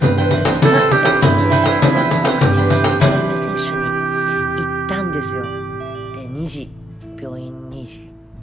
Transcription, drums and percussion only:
0.02 pandeiro medium
0.17 pandeiro soft
0.31 pandeiro medium
0.45 pandeiro medium
0.62 pandeiro medium
0.78 pandeiro soft
0.91 pandeiro medium
1.05 pandeiro medium
1.22 pandeiro medium
1.38 pandeiro soft
1.52 pandeiro medium
1.66 pandeiro medium
1.82 pandeiro medium
1.98 pandeiro soft
2.11 pandeiro medium
2.25 pandeiro medium
2.41 pandeiro medium
2.57 pandeiro soft
2.70 pandeiro medium
2.84 pandeiro medium
3.01 pandeiro loud

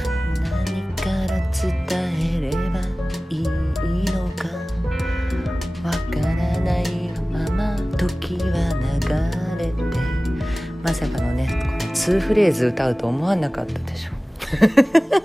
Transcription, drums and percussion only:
0.05 closed hi-hat medium
0.36 closed hi-hat medium
0.67 snare medium
0.67 closed hi-hat medium
0.97 snare loud
0.97 closed hi-hat medium
1.28 closed hi-hat medium
1.59 closed hi-hat medium
1.90 cross-stick medium
1.90 snare loud
1.90 closed hi-hat medium
2.21 closed hi-hat soft
2.52 closed hi-hat medium
2.83 closed hi-hat medium
3.14 snare medium
3.14 closed hi-hat medium
3.45 closed hi-hat medium
3.76 closed hi-hat medium
4.07 snare loud
4.07 closed hi-hat medium
4.38 cross-stick loud
4.38 snare medium
4.38 closed hi-hat medium
4.69 closed hi-hat soft
5.00 kick loud
5.00 closed hi-hat medium
5.30 closed hi-hat medium
5.46 kick medium
5.61 snare medium
5.61 closed hi-hat medium
5.92 snare loud
5.92 closed hi-hat medium
6.23 kick medium
6.23 closed hi-hat medium
6.54 kick medium
6.54 closed hi-hat medium
6.70 kick loud
6.85 cross-stick loud
6.85 snare loud
6.85 closed hi-hat medium
7.16 closed hi-hat soft
7.47 kick loud
7.47 closed hi-hat medium
7.78 closed hi-hat medium
7.93 kick medium
8.09 snare medium
8.09 closed hi-hat medium
8.40 closed hi-hat medium
8.55 kick medium
8.71 closed hi-hat medium
9.02 kick medium
9.02 snare loud
9.02 closed hi-hat medium
9.17 kick loud
9.32 cross-stick loud
9.32 closed hi-hat medium
9.63 closed hi-hat soft
9.94 kick loud
9.94 closed hi-hat medium
10.25 closed hi-hat medium
10.41 kick medium
10.56 snare medium
10.56 closed hi-hat medium
10.87 snare loud
10.87 closed hi-hat medium
11.18 kick medium
11.18 closed hi-hat medium
11.49 kick medium
11.49 closed hi-hat medium
11.65 kick medium
11.80 cross-stick medium
11.80 snare loud
11.80 closed hi-hat medium
12.11 closed hi-hat soft

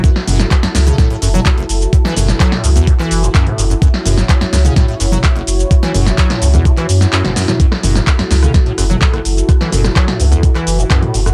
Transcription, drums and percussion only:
0.04 kick loud
0.04 closed hi-hat medium
0.04 shaker soft
0.16 snare medium
0.28 open hi-hat loud
0.28 mid tom medium
0.28 shaker medium
0.40 snare medium
0.40 shaker soft
0.51 kick loud
0.51 clap loud
0.51 closed hi-hat medium
0.51 shaker soft
0.63 snare medium
0.63 closed hi-hat medium
0.75 snare medium
0.75 open hi-hat medium
0.75 shaker medium
0.87 closed hi-hat soft
0.87 mid tom medium
0.87 shaker soft
0.98 kick loud
0.98 snare medium
0.98 closed hi-hat medium
0.98 shaker soft
1.10 closed hi-hat soft
1.22 open hi-hat loud
1.22 shaker medium
1.34 closed hi-hat soft
1.34 mid tom medium
1.34 shaker soft
1.46 kick loud
1.46 clap loud
1.46 closed hi-hat medium
1.46 shaker soft
1.58 closed hi-hat soft
1.69 open hi-hat medium
1.69 shaker medium
1.81 closed hi-hat soft
1.81 shaker soft
1.93 kick loud
1.93 closed hi-hat medium
1.93 shaker soft
2.05 snare medium
2.16 open hi-hat loud
2.16 mid tom medium
2.16 shaker medium
2.28 snare medium
2.28 closed hi-hat soft
2.28 shaker soft
2.40 kick loud
2.40 clap loud
2.40 closed hi-hat medium
2.40 shaker soft
2.52 snare medium
2.52 closed hi-hat medium
2.64 open hi-hat loud
2.64 shaker medium
2.76 closed hi-hat medium
2.76 shaker soft
2.87 kick loud
2.87 closed hi-hat medium
2.87 shaker soft
2.99 clap soft
2.99 closed hi-hat soft
3.11 open hi-hat loud
3.11 shaker medium
3.23 closed hi-hat soft
3.23 shaker soft
3.35 kick loud
3.35 clap loud
3.35 closed hi-hat medium
3.35 shaker soft
3.47 closed hi-hat soft
3.47 mid tom medium
3.58 open hi-hat medium
3.58 shaker medium
3.70 closed hi-hat soft
3.70 shaker soft
3.82 kick loud
3.82 closed hi-hat medium
3.82 shaker soft
3.94 snare medium
4.06 open hi-hat loud
4.06 mid tom medium
4.06 shaker medium
4.18 snare medium
4.18 shaker soft
4.29 kick loud
4.29 clap loud
4.29 closed hi-hat medium
4.29 shaker soft
4.41 snare medium
4.41 closed hi-hat medium
4.53 snare medium
4.53 open hi-hat medium
4.53 shaker medium
4.65 closed hi-hat medium
4.65 mid tom medium
4.65 shaker soft
4.76 kick loud
4.76 snare medium
4.76 closed hi-hat medium
4.76 shaker soft
4.88 closed hi-hat soft
5.00 open hi-hat loud
5.00 shaker medium
5.12 mid tom medium
5.12 shaker medium
5.24 kick loud
5.24 clap loud
5.24 closed hi-hat medium
5.24 shaker soft
5.36 closed hi-hat soft
5.47 open hi-hat medium
5.47 shaker medium
5.59 closed hi-hat soft
5.59 shaker soft
5.71 kick loud
5.71 closed hi-hat medium
5.71 shaker soft
5.83 snare medium
5.83 closed hi-hat soft
5.94 open hi-hat loud
5.94 mid tom medium
5.94 shaker medium
6.06 snare medium
6.06 closed hi-hat soft
6.06 shaker soft
6.18 kick loud
6.18 clap loud
6.18 closed hi-hat medium
6.18 shaker soft
6.30 snare medium
6.30 closed hi-hat medium
6.42 open hi-hat medium
6.42 shaker medium
6.54 closed hi-hat medium
6.54 mid tom medium
6.54 shaker soft
6.65 kick loud
6.65 closed hi-hat medium
6.65 shaker soft
6.77 clap soft
6.77 closed hi-hat soft
6.89 open hi-hat loud
6.89 shaker medium
7.01 snare medium
7.01 shaker soft
7.13 clap loud
7.13 closed hi-hat medium
7.13 shaker soft
7.25 snare medium
7.25 closed hi-hat soft
7.25 mid tom medium
7.36 snare medium
7.36 open hi-hat medium
7.36 shaker medium
7.48 snare medium
7.48 closed hi-hat soft
7.48 mid tom medium
7.48 shaker soft
7.60 kick loud
7.60 closed hi-hat medium
7.60 shaker soft
7.72 cross-stick medium
7.72 snare medium
7.83 open hi-hat loud
7.83 mid tom loud
7.83 shaker medium
7.95 snare medium
7.95 shaker soft
8.07 kick loud
8.07 cross-stick medium
8.07 clap loud
8.07 closed hi-hat medium
8.07 shaker soft
8.19 snare medium
8.19 closed hi-hat medium
8.31 snare medium
8.31 open hi-hat loud
8.31 shaker medium
8.43 cross-stick medium
8.43 closed hi-hat medium
8.43 mid tom medium
8.43 shaker soft
8.54 kick loud
8.54 snare medium
8.54 closed hi-hat medium
8.54 shaker soft
8.66 closed hi-hat soft
8.78 cross-stick medium
8.78 open hi-hat loud
8.78 shaker medium
8.90 closed hi-hat soft
8.90 mid tom loud
8.90 shaker soft
9.02 kick loud
9.02 clap loud
9.02 closed hi-hat medium
9.02 shaker soft
9.14 cross-stick medium
9.14 closed hi-hat soft
9.25 open hi-hat medium
9.25 shaker medium
9.37 closed hi-hat soft
9.37 shaker soft
9.49 kick loud
9.49 cross-stick medium
9.49 closed hi-hat medium
9.49 shaker soft
9.61 snare medium
9.72 open hi-hat loud
9.72 mid tom loud
9.72 shaker medium
9.84 cross-stick medium
9.84 snare medium
9.84 shaker soft
9.96 kick loud
9.96 clap loud
9.96 closed hi-hat medium
9.96 shaker soft
10.08 snare medium
10.08 closed hi-hat medium
10.20 open hi-hat loud
10.20 shaker medium
10.32 closed hi-hat medium
10.32 shaker soft
10.43 kick loud
10.43 closed hi-hat medium
10.43 shaker soft
10.55 cross-stick medium
10.55 clap soft
10.55 closed hi-hat soft
10.67 open hi-hat loud
10.67 shaker medium
10.79 closed hi-hat soft
10.79 shaker soft
10.91 kick loud
10.91 cross-stick medium
10.91 clap loud
10.91 closed hi-hat medium
10.91 shaker soft
11.03 closed hi-hat soft
11.03 mid tom medium
11.14 open hi-hat loud
11.14 shaker medium
11.26 cross-stick medium
11.26 closed hi-hat soft
11.26 shaker soft

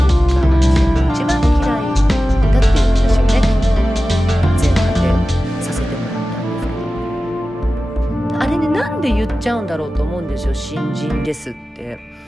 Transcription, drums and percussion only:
0.09 kick loud
0.09 open hi-hat medium
0.09 shaker medium
0.29 open hi-hat soft
0.29 shaker soft
0.43 djembe tone medium
0.43 low conga medium
0.62 open hi-hat soft
0.62 shaker medium
0.76 kick loud
0.76 snare medium
0.76 open hi-hat medium
0.76 shaker medium
0.96 shaker soft
1.28 open hi-hat soft
1.28 djembe slap soft
1.28 djembe tone medium
1.28 shaker medium
1.43 kick loud
1.43 open hi-hat medium
1.43 low conga medium
1.43 shaker soft
1.62 djembe slap medium
1.62 shaker soft
1.96 shaker medium
2.10 kick loud
2.10 snare loud
2.10 open hi-hat medium
2.10 shaker medium
2.29 djembe bass medium
2.29 shaker soft
2.43 djembe tone medium
2.43 low conga medium
2.62 open hi-hat soft
2.62 djembe bass medium
2.62 shaker medium
2.76 open hi-hat medium
2.76 shaker medium
2.95 open hi-hat soft
2.95 shaker soft
3.10 djembe tone medium
3.29 open hi-hat soft
3.29 shaker medium
3.43 snare medium
3.43 open hi-hat medium
3.43 low conga medium
3.43 shaker medium
3.62 open hi-hat soft
3.62 shaker soft
3.76 djembe bass medium
3.96 open hi-hat soft
3.96 djembe slap soft
3.96 djembe tone medium
3.96 shaker medium
4.10 open hi-hat medium
4.10 shaker medium
4.29 open hi-hat soft
4.29 shaker soft
4.43 djembe slap medium
4.43 low conga medium
4.62 open hi-hat soft
4.62 djembe slap soft
4.62 djembe tone soft
4.62 djembe bass medium
4.62 shaker medium
4.76 snare loud
4.76 open hi-hat medium
4.76 shaker medium
4.95 open hi-hat soft
4.95 djembe slap medium
4.95 djembe tone medium
4.95 shaker soft
5.09 djembe slap medium
5.09 djembe tone medium
5.09 djembe bass medium
5.29 open hi-hat soft
5.29 shaker medium
5.76 djembe slap medium
5.76 djembe tone medium
6.62 djembe slap soft
6.62 djembe tone medium
6.96 djembe tone soft
7.63 djembe bass medium
7.77 djembe tone medium
7.96 djembe bass medium
8.43 djembe slap medium
8.43 djembe tone medium
9.10 djembe bass medium
9.29 djembe slap medium
9.29 djembe tone medium
9.95 djembe bass medium
10.29 djembe tone medium
10.44 djembe bass medium
11.10 djembe slap medium
11.10 djembe tone medium

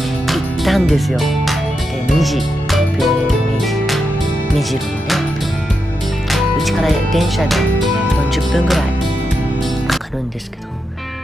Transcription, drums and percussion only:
0.14 tambourine soft
0.29 clap loud
0.29 tambourine medium
0.44 tambourine medium
0.59 tambourine medium
0.74 tambourine soft
0.89 kick loud
0.89 tambourine medium
1.18 tambourine medium
1.18 tambourine soft
1.48 clap loud
1.48 tambourine medium
1.66 tambourine soft
1.79 tambourine medium
1.79 tambourine soft
2.09 kick loud
2.09 tambourine medium
2.40 tambourine medium
2.70 clap loud
2.70 tambourine medium
2.87 tambourine medium
3.00 tambourine medium
3.17 tambourine soft
3.30 kick loud
3.30 tambourine medium
3.60 tambourine medium
3.60 tambourine soft
3.90 clap loud
3.90 tambourine medium
4.21 tambourine medium
4.21 tambourine soft
4.50 kick loud
4.50 tambourine medium
4.81 tambourine medium
4.97 tambourine soft
5.11 clap loud
5.11 tambourine medium
5.27 tambourine soft
5.40 tambourine medium
5.57 tambourine soft
5.71 kick loud
5.71 tambourine medium
6.00 tambourine soft
6.00 tambourine medium
6.31 clap loud
6.31 tambourine medium
6.46 tambourine soft
6.60 tambourine medium
6.60 tambourine soft
6.76 tambourine soft
6.91 kick loud
6.91 tambourine medium
7.20 tambourine medium
7.52 clap loud
7.52 tambourine medium
7.67 tambourine medium
7.81 tambourine medium
8.12 kick loud
8.12 tambourine medium
8.42 tambourine medium
8.42 tambourine soft
8.71 clap loud
8.71 tambourine medium
9.02 tambourine medium
9.04 tambourine soft
9.18 tambourine soft
9.32 kick loud
9.32 tambourine medium
9.62 tambourine medium
9.78 tambourine soft
9.92 clap loud
9.92 tambourine medium

